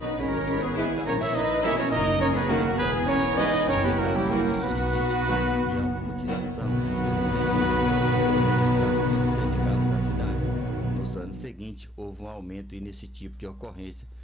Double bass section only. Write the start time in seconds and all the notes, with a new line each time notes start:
0.19 G#1
1.07 A#1
1.92 F#1
2.78 E1
3.68 F#1
4.62 B1
5.60 F#1
6.60 B1